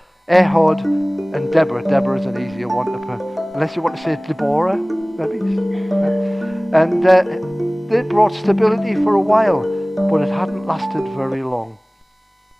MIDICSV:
0, 0, Header, 1, 2, 480
1, 0, Start_track
1, 0, Tempo, 338028
1, 476, Time_signature, 12, 3, 24, 8
1, 16120, End_track
2, 0, Start_track
2, 0, Title_t, "Kalimba"
2, 0, Program_c, 0, 108
2, 483, Note_on_c, 0, 55, 74
2, 958, Note_off_c, 0, 55, 0
2, 964, Note_on_c, 0, 76, 60
2, 1201, Note_on_c, 0, 62, 76
2, 1676, Note_off_c, 0, 62, 0
2, 1678, Note_off_c, 0, 76, 0
2, 1681, Note_on_c, 0, 67, 60
2, 1919, Note_on_c, 0, 70, 72
2, 2138, Note_off_c, 0, 70, 0
2, 2155, Note_on_c, 0, 70, 63
2, 2396, Note_off_c, 0, 67, 0
2, 2631, Note_on_c, 0, 74, 56
2, 2634, Note_on_c, 0, 55, 67
2, 2872, Note_off_c, 0, 70, 0
2, 3112, Note_off_c, 0, 55, 0
2, 3347, Note_on_c, 0, 60, 81
2, 3350, Note_off_c, 0, 74, 0
2, 3827, Note_on_c, 0, 81, 65
2, 3828, Note_off_c, 0, 60, 0
2, 4070, Note_on_c, 0, 67, 77
2, 4544, Note_on_c, 0, 72, 59
2, 4547, Note_off_c, 0, 81, 0
2, 4549, Note_off_c, 0, 67, 0
2, 4784, Note_on_c, 0, 76, 76
2, 5015, Note_off_c, 0, 76, 0
2, 5032, Note_on_c, 0, 76, 64
2, 5265, Note_off_c, 0, 72, 0
2, 5502, Note_on_c, 0, 79, 55
2, 5503, Note_on_c, 0, 60, 74
2, 5733, Note_off_c, 0, 76, 0
2, 5750, Note_on_c, 0, 76, 61
2, 5985, Note_off_c, 0, 60, 0
2, 6224, Note_off_c, 0, 79, 0
2, 6235, Note_on_c, 0, 57, 73
2, 6468, Note_off_c, 0, 76, 0
2, 6711, Note_off_c, 0, 57, 0
2, 6713, Note_on_c, 0, 65, 62
2, 6955, Note_on_c, 0, 64, 76
2, 7430, Note_off_c, 0, 65, 0
2, 7431, Note_off_c, 0, 64, 0
2, 7432, Note_on_c, 0, 69, 65
2, 7676, Note_on_c, 0, 55, 71
2, 7909, Note_off_c, 0, 69, 0
2, 7917, Note_on_c, 0, 70, 60
2, 8151, Note_off_c, 0, 55, 0
2, 8389, Note_on_c, 0, 55, 67
2, 8390, Note_on_c, 0, 74, 57
2, 8606, Note_off_c, 0, 70, 0
2, 8623, Note_on_c, 0, 70, 59
2, 8868, Note_off_c, 0, 55, 0
2, 9107, Note_on_c, 0, 58, 70
2, 9109, Note_off_c, 0, 74, 0
2, 9345, Note_off_c, 0, 70, 0
2, 9587, Note_off_c, 0, 58, 0
2, 9589, Note_on_c, 0, 79, 61
2, 9823, Note_on_c, 0, 65, 77
2, 10306, Note_off_c, 0, 65, 0
2, 10309, Note_off_c, 0, 79, 0
2, 10311, Note_on_c, 0, 70, 61
2, 10545, Note_on_c, 0, 50, 74
2, 10787, Note_on_c, 0, 65, 60
2, 10790, Note_off_c, 0, 70, 0
2, 11027, Note_off_c, 0, 50, 0
2, 11271, Note_on_c, 0, 50, 69
2, 11272, Note_on_c, 0, 69, 55
2, 11486, Note_off_c, 0, 65, 0
2, 11503, Note_on_c, 0, 65, 59
2, 11751, Note_off_c, 0, 50, 0
2, 11984, Note_on_c, 0, 55, 70
2, 11992, Note_off_c, 0, 69, 0
2, 12227, Note_off_c, 0, 65, 0
2, 12465, Note_on_c, 0, 76, 57
2, 12468, Note_off_c, 0, 55, 0
2, 12718, Note_on_c, 0, 62, 75
2, 13190, Note_off_c, 0, 76, 0
2, 13194, Note_on_c, 0, 67, 59
2, 13196, Note_off_c, 0, 62, 0
2, 13442, Note_on_c, 0, 70, 73
2, 13665, Note_off_c, 0, 70, 0
2, 13682, Note_on_c, 0, 70, 64
2, 13915, Note_off_c, 0, 67, 0
2, 14156, Note_on_c, 0, 55, 73
2, 14158, Note_on_c, 0, 74, 57
2, 14388, Note_off_c, 0, 70, 0
2, 14405, Note_on_c, 0, 70, 59
2, 14636, Note_off_c, 0, 55, 0
2, 14878, Note_off_c, 0, 74, 0
2, 14884, Note_on_c, 0, 60, 71
2, 15121, Note_off_c, 0, 70, 0
2, 15361, Note_off_c, 0, 60, 0
2, 15361, Note_on_c, 0, 81, 56
2, 15601, Note_on_c, 0, 67, 74
2, 16072, Note_on_c, 0, 72, 62
2, 16080, Note_off_c, 0, 67, 0
2, 16081, Note_off_c, 0, 81, 0
2, 16120, Note_off_c, 0, 72, 0
2, 16120, End_track
0, 0, End_of_file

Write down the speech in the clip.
Ehud, and Deborah. Deborah is an easier one to put, unless you want to say Deborah, maybe. And uh, they brought stability for a while, but it hadn't lasted very long.